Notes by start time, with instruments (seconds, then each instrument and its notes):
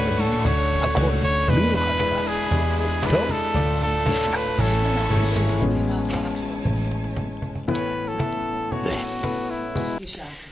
Already playing: picked electric bass D2, grand piano A2 A3 D4 F#4 C#5, overdriven electric guitar D3 A3 C#4 F#4, string section D4 A4 F#5 C#6, trumpet B4
0.06 shaker
0.18 overdriven electric guitar A3 C#4 F#4, trumpet A4, shaker
0.32 shaker
0.44 picked electric bass D2, overdriven electric guitar D3 A3 C#4 F#4, grand piano A3 D4 F#4 C#5, trumpet C#5, cajon bass, shaker
0.58 shaker
0.70 overdriven electric guitar A3 C#4 F#4
0.85 shaker
0.96 picked electric bass C#2, overdriven electric guitar D3 A3 C#4 F#4, grand piano A3 D4 F#4 C#5, cajon bass, cajon slap, shaker
1.09 shaker
1.21 picked electric bass D2, overdriven electric guitar A3 C#4 F#4, trumpet C#5, cajon bass, shaker
1.35 shaker
1.47 overdriven electric guitar E2 B2 E3 G#3 D4 E4, picked electric bass E2, grand piano B2 G#3 D4 E4 B4, string section G#4 E5 B5, trumpet B4, cajon bass, shaker
1.59 shaker
1.74 overdriven electric guitar E3 G#3 D4 E4, trumpet B4, cajon bass, cajon slap
1.87 shaker
1.99 overdriven electric guitar E3 G#3 D4 E4, grand piano G#3 D4 E4 B4, cajon bass, cajon slap, shaker
2.12 shaker
2.25 overdriven electric guitar E3 G#3 D4 E4, trumpet G#4, cajon slap, shaker
2.38 shaker
2.51 overdriven electric guitar E2 B2 E3 G#3 D4 E4, picked electric bass E2, grand piano G#3 D4 E4 G4, cajon bass, shaker
2.58 grand piano G#4
2.63 shaker
2.77 overdriven electric guitar E3 G#3 D4 E4, trumpet G#4
2.90 shaker
3.02 overdriven electric guitar E3 G#3 D4 E4, grand piano G#3 D4 E4 D5, trumpet B4, cajon bass, cajon slap, shaker
3.15 shaker
3.28 overdriven electric guitar E3 G#3 D4 E4, trumpet A4, cajon bass, shaker
3.42 shaker
3.54 picked electric bass D2, grand piano A2 A3 D4 F4 D5, overdriven electric guitar D3 A3 D4 F4, string section A3 D4 F5 A5, cajon bass, shaker
3.67 shaker
3.81 overdriven electric guitar A3 D4 F4, trumpet A4, cajon bass, cajon slap
3.93 shaker
4.06 overdriven electric guitar D3 A3 D4 F4, grand piano A3 D4 F4 C#5, cajon bass, cajon slap, shaker
4.18 shaker
4.32 overdriven electric guitar A3 D4 F4, cajon slap, shaker
4.36 trumpet B4
4.45 shaker
4.57 picked electric bass A1, overdriven electric guitar A2 E3 G#3 C#4 E4, grand piano A2 E3 A3 E4 C#5 G#5, trumpet A4, string section E5 G#5 C#6, cajon bass, cajon slap, shaker
4.70 cajon slap, shaker
4.84 overdriven electric guitar G#3 C#4 E4, cajon slap
4.97 cajon slap, shaker
5.09 picked electric bass G#1, overdriven electric guitar E3 G#3 C#4 E4, grand piano A3 E4 G#4 C#5, cajon bass, cajon slap, shaker
5.22 shaker
5.35 picked electric bass G#1, overdriven electric guitar G#3 C#4 E4, cajon slap, shaker
5.49 cajon slap, shaker
5.62 picked electric bass A1, grand piano G#3 B3 C#4, string section E4 C#5 G#5 A5, cajon bass
5.89 cajon slap
6.13 cajon bass, cajon slap
6.39 cajon slap
6.65 picked electric bass A1, cajon bass, cajon slap
6.91 cajon slap
7.04 cajon slap
7.16 cajon bass, cajon slap
7.42 cajon bass
7.55 cajon bass
7.68 grand piano A2 E3 B3 E4 A4 B4, string section A3 B3 C#4, trumpet B4, cajon bass
7.75 grand piano C#5
7.95 cajon slap
8.08 trumpet A4
8.19 grand piano B3 E4 A4 E5, cajon bass, cajon slap
8.45 cajon slap
8.71 grand piano B3 E4 A4 C#5, trumpet F#4, cajon bass
8.98 cajon slap
9.23 grand piano B3 E4 A4 B4, cajon bass, cajon slap
9.50 trumpet E4, cajon slap
9.75 grand piano B2 G#3 E4 F#4 B4, string section E3 F#4 G#4, cajon bass